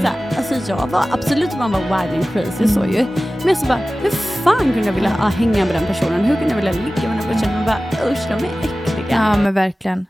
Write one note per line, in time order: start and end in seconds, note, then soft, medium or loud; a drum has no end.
0.00 0.51 G#1 medium
0.00 0.19 G#3 soft
0.00 1.72 G#3 medium
0.00 0.19 B3 soft
0.00 1.73 B3 medium
0.00 0.18 E4 soft
0.00 1.73 E4 loud
0.00 0.18 B4 soft
0.00 1.74 B4 loud
0.00 3.61 B4 medium
0.00 1.73 G#5 medium
0.00 1.73 E6 medium
0.06 closed hi-hat medium
0.06 shaker medium
0.10 0.55 E5 loud
0.19 0.29 G#3 soft
0.19 0.30 B3 soft
0.19 0.30 E4 medium
0.19 0.30 B4 medium
0.30 0.54 G#2 medium
0.30 0.54 E3 medium
0.30 0.52 G#3 medium
0.30 0.53 B3 medium
0.30 0.54 E4 medium
0.30 0.54 B4 medium
0.30 snare loud
0.30 closed hi-hat medium
0.30 shaker medium
0.53 1.22 G#1 medium
0.53 0.66 G#3 medium
0.53 0.66 B3 medium
0.53 0.65 E4 medium
0.53 0.64 B4 medium
0.53 closed hi-hat medium
0.53 shaker medium
0.66 0.90 G#3 soft
0.66 0.89 B3 medium
0.66 0.88 E4 medium
0.66 0.88 B4 medium
0.78 kick loud
0.78 closed hi-hat medium
0.78 shaker medium
0.89 1.00 G#3 soft
0.89 1.01 B3 soft
0.89 1.01 E4 medium
0.89 1.01 B4 medium
1.01 1.13 G#3 medium
1.01 1.13 B3 medium
1.01 1.12 E4 medium
1.01 1.12 B4 medium
1.01 1.26 C#5 medium
1.01 closed hi-hat medium
1.01 shaker medium
1.13 1.25 G#3 soft
1.13 1.25 B3 soft
1.13 1.25 E4 medium
1.13 1.25 B4 medium
1.25 1.70 G#1 loud
1.25 1.49 G#2 medium
1.25 1.50 E3 medium
1.25 1.47 G#3 medium
1.25 1.48 B3 medium
1.25 1.49 E4 medium
1.25 1.50 B4 medium
1.25 1.38 E5 medium
1.25 snare loud
1.25 closed hi-hat medium
1.25 shaker medium
1.39 1.51 F#5 medium
1.39 snare soft
1.49 1.61 G#3 medium
1.49 1.62 B3 medium
1.49 1.61 E4 medium
1.49 1.60 B4 medium
1.49 1.62 G#5 loud
1.49 closed hi-hat medium
1.49 shaker loud
1.61 1.74 G#3 soft
1.61 1.73 B3 soft
1.61 1.74 E4 soft
1.61 1.74 B4 medium
1.61 1.74 B5 medium
1.61 shaker soft
1.74 2.41 B1 medium
1.74 1.86 B2 medium
1.74 1.86 D#3 medium
1.74 1.86 F#3 medium
1.74 1.85 B3 medium
1.74 1.85 D#4 medium
1.74 1.84 B4 medium
1.74 2.21 D#5 loud
1.74 3.63 F#5 medium
1.74 3.63 D#6 medium
1.74 kick loud
1.74 closed hi-hat medium
1.74 shaker medium
1.85 2.10 F#3 soft
1.85 2.10 B3 soft
1.85 2.09 D#4 medium
1.85 2.08 B4 soft
1.98 closed hi-hat medium
1.98 shaker loud
2.09 2.20 F#3 soft
2.09 2.20 B3 soft
2.09 2.21 D#4 medium
2.09 2.21 B4 soft
2.09 shaker soft
2.20 2.45 B2 medium
2.20 2.45 D#3 medium
2.20 2.43 F#3 medium
2.20 2.43 B3 medium
2.20 2.45 D#4 medium
2.20 2.45 B4 medium
2.20 snare loud
2.20 closed hi-hat medium
2.20 shaker medium
2.44 3.13 B1 medium
2.44 2.57 F#3 medium
2.44 2.56 B3 medium
2.44 2.56 D#4 medium
2.44 2.54 B4 medium
2.44 closed hi-hat medium
2.44 shaker medium
2.56 2.81 F#3 medium
2.56 2.81 B3 medium
2.56 2.80 D#4 medium
2.56 2.79 B4 medium
2.68 kick loud
2.68 closed hi-hat medium
2.68 shaker medium
2.80 2.90 F#3 medium
2.80 2.91 B3 medium
2.80 2.92 D#4 medium
2.80 2.93 B4 medium
2.91 3.03 F#3 medium
2.91 3.03 B3 medium
2.91 3.02 D#4 medium
2.91 3.01 B4 medium
2.91 closed hi-hat medium
2.91 shaker loud
3.02 3.16 F#3 soft
3.02 3.15 B3 medium
3.02 3.16 D#4 medium
3.02 3.16 B4 medium
3.16 3.60 B1 loud
3.16 3.40 B2 medium
3.16 3.40 D#3 medium
3.16 3.38 F#3 medium
3.16 3.39 B3 loud
3.16 3.39 D#4 loud
3.16 3.40 B4 loud
3.16 snare loud
3.16 closed hi-hat loud
3.16 shaker medium
3.39 3.63 F#3 medium
3.39 3.63 B3 medium
3.39 3.64 D#4 medium
3.39 3.64 B4 medium
3.39 3.52 B5 loud
3.39 closed hi-hat medium
3.39 shaker loud
3.52 3.64 G#5 medium
3.52 shaker soft
3.63 4.32 C#2 loud
3.63 3.75 C#3 medium
3.63 3.76 G#3 medium
3.63 3.76 C#4 medium
3.63 3.76 E4 medium
3.63 3.74 G#4 medium
3.63 4.59 C#5 medium
3.63 3.77 F#5 loud
3.63 4.59 G#5 medium
3.63 5.53 E6 medium
3.63 kick loud
3.63 closed hi-hat loud
3.63 shaker medium
3.76 4.00 C#4 soft
3.76 4.00 E4 medium
3.76 3.98 G#4 soft
3.76 3.88 E5 medium
3.87 4.00 C#5 medium
3.87 closed hi-hat medium
3.87 shaker loud
3.99 4.12 C#4 soft
3.99 4.11 E4 soft
3.99 4.12 G#4 soft
3.99 4.12 B4 medium
3.99 shaker soft
4.11 4.36 C#3 medium
4.11 4.34 G#3 medium
4.11 4.34 C#4 medium
4.11 4.35 E4 medium
4.11 4.23 G#4 medium
4.11 4.35 G#4 medium
4.11 snare loud
4.11 closed hi-hat loud
4.11 shaker medium
4.24 4.35 F#4 medium
4.35 4.58 A#1 medium
4.35 4.47 G#3 medium
4.35 4.47 C#4 medium
4.35 4.58 E4 medium
4.35 4.47 E4 medium
4.35 4.46 G#4 medium
4.35 closed hi-hat medium
4.35 shaker loud
4.47 4.59 C#4 soft
4.47 4.58 E4 soft
4.47 4.59 G#4 medium
4.58 5.03 B1 loud
4.58 4.71 B2 medium
4.58 4.71 E3 medium
4.58 4.71 F#3 medium
4.58 4.71 B3 medium
4.58 5.06 E4 loud
4.58 4.70 E4 medium
4.58 5.54 F#4 loud
4.58 5.53 B4 medium
4.58 4.69 B4 medium
4.58 5.53 F#5 medium
4.58 kick loud
4.58 closed hi-hat medium
4.58 shaker medium
4.71 4.80 F#3 soft
4.71 4.81 B3 medium
4.71 4.82 E4 medium
4.71 4.83 B4 medium
4.81 4.94 F#3 medium
4.81 4.94 B3 medium
4.81 4.93 E4 medium
4.81 4.92 B4 medium
4.81 closed hi-hat medium
4.81 shaker loud
4.94 5.05 F#3 soft
4.94 5.06 B3 medium
4.94 5.06 E4 medium
4.94 5.06 B4 medium
4.94 kick medium
5.06 5.51 D#2 loud
5.06 5.30 B2 medium
5.06 5.30 E3 medium
5.06 5.28 F#3 medium
5.06 5.29 B3 medium
5.06 5.30 E4 medium
5.06 5.31 B4 medium
5.06 snare medium
5.06 shaker medium
5.18 high tom medium
5.30 5.42 F#3 medium
5.30 5.41 B3 medium
5.30 5.41 E4 medium
5.30 5.40 B4 medium
5.30 mid tom medium
5.30 shaker loud
5.41 5.53 F#3 soft
5.41 5.53 B3 medium
5.41 5.53 E4 soft
5.41 5.54 B4 medium
5.41 floor tom medium
5.53 6.00 E2 medium
5.53 6.21 E2 loud
5.53 5.99 B2 medium
5.53 5.89 E3 medium
5.53 5.90 A3 medium
5.53 5.90 B3 medium
5.53 5.89 E4 medium
5.53 5.88 A4 medium
5.53 9.30 A4 medium
5.53 9.29 B4 medium
5.53 5.77 D5 loud
5.53 9.30 E6 medium
5.53 kick loud
5.53 crash loud
5.53 shaker medium
5.76 6.01 E3 medium
5.76 6.02 A3 medium
5.76 6.02 B3 medium
5.76 6.03 E4 medium
5.76 6.22 E5 loud
5.76 kick medium
5.76 shaker loud
5.89 6.25 B3 soft
5.89 6.26 E4 soft
5.89 6.25 A4 medium
6.00 6.75 E2 medium
6.00 6.49 B2 medium
6.00 6.27 E3 medium
6.00 6.26 A3 medium
6.00 6.25 B3 loud
6.00 6.24 E4 medium
6.00 snare loud
6.00 ride bell medium
6.00 shaker medium
6.23 6.93 E2 medium
6.23 6.37 A3 medium
6.23 6.38 B3 medium
6.23 6.37 E4 medium
6.23 6.36 A4 medium
6.23 6.69 E5 medium
6.28 6.47 E3 medium
6.37 6.61 B3 soft
6.37 6.60 E4 soft
6.37 6.59 A4 soft
6.48 6.73 E3 medium
6.48 6.73 A3 medium
6.48 6.72 B3 medium
6.48 6.71 E4 medium
6.48 ride bell medium
6.48 shaker medium
6.60 6.71 B3 soft
6.60 6.72 E4 soft
6.60 6.72 A4 medium
6.72 7.21 E2 medium
6.72 7.21 B2 medium
6.72 6.95 E3 medium
6.72 6.95 A3 medium
6.72 6.95 B3 medium
6.72 6.95 E4 medium
6.72 6.96 A4 medium
6.72 kick medium
6.72 shaker loud
6.95 7.40 E2 medium
6.95 7.20 E3 medium
6.95 7.17 A3 medium
6.95 7.18 B3 medium
6.95 7.19 E4 medium
6.95 7.20 A4 medium
6.95 7.41 G#5 loud
6.95 snare loud
6.95 ride bell medium
6.95 shaker medium
7.18 7.43 E3 medium
7.18 7.31 A3 medium
7.18 7.31 B3 medium
7.18 7.31 E4 medium
7.18 7.29 A4 medium
7.18 shaker loud
7.30 7.42 B3 soft
7.30 7.42 E4 soft
7.30 7.42 A4 medium
7.42 7.88 E2 medium
7.42 8.11 E2 loud
7.42 7.89 B2 loud
7.42 7.78 E3 medium
7.42 7.79 A3 medium
7.42 7.78 B3 medium
7.42 7.77 E4 medium
7.42 7.76 A4 medium
7.42 7.89 F#5 loud
7.42 kick loud
7.42 ride bell medium
7.42 shaker medium
7.66 7.90 E3 medium
7.66 7.91 A3 medium
7.66 7.91 B3 medium
7.66 7.92 E4 medium
7.66 kick medium
7.66 shaker loud
7.77 8.13 B3 soft
7.77 8.13 E4 soft
7.77 8.14 A4 soft
7.90 8.38 E2 medium
7.90 8.38 B2 medium
7.90 8.15 E3 loud
7.90 8.15 A3 medium
7.90 8.13 B3 medium
7.90 8.12 E4 medium
7.90 snare loud
7.90 ride bell medium
7.90 shaker medium
7.94 8.37 E5 medium
8.13 8.82 E2 medium
8.13 8.35 E3 medium
8.13 8.50 A3 medium
8.13 8.50 B3 medium
8.13 8.50 E4 medium
8.13 8.48 A4 medium
8.13 shaker loud
8.36 8.61 E3 medium
8.36 8.61 A3 medium
8.36 8.60 B3 medium
8.36 8.59 E4 medium
8.36 9.06 B4 medium
8.36 ride bell medium
8.36 shaker medium
8.49 8.61 B3 medium
8.49 8.61 E4 soft
8.49 8.62 A4 medium
8.49 snare soft
8.61 9.10 E2 medium
8.61 9.10 B2 medium
8.61 8.83 E3 medium
8.61 8.85 A3 medium
8.61 8.85 B3 medium
8.61 8.85 E4 medium
8.61 8.86 A4 medium
8.61 kick medium
8.61 shaker medium
8.85 9.29 E2 medium
8.85 8.98 E3 medium
8.85 8.98 A3 medium
8.85 8.98 B3 medium
8.85 8.97 E4 medium
8.85 8.96 A4 medium
8.85 snare loud
8.85 ride bell medium
8.85 shaker medium
8.97 9.08 B3 soft
8.97 9.09 E4 soft
8.97 9.09 A4 medium
9.09 9.33 E3 medium
9.09 9.21 A3 medium
9.09 9.21 B3 medium
9.09 9.21 E4 medium
9.09 9.20 A4 medium
9.09 shaker medium
9.21 9.33 B3 soft
9.21 9.34 E4 medium
9.21 9.33 A4 medium
9.33 9.46 D2 loud
9.33 9.46 D3 medium
9.33 9.46 F#3 medium
9.33 9.46 A3 loud
9.33 9.46 D4 medium
9.33 9.46 F#4 medium
9.33 9.46 A4 medium
9.33 9.46 C#5 loud
9.33 9.46 F#5 medium
9.33 9.46 D6 medium
9.33 kick loud
9.33 ride bell medium
9.33 shaker medium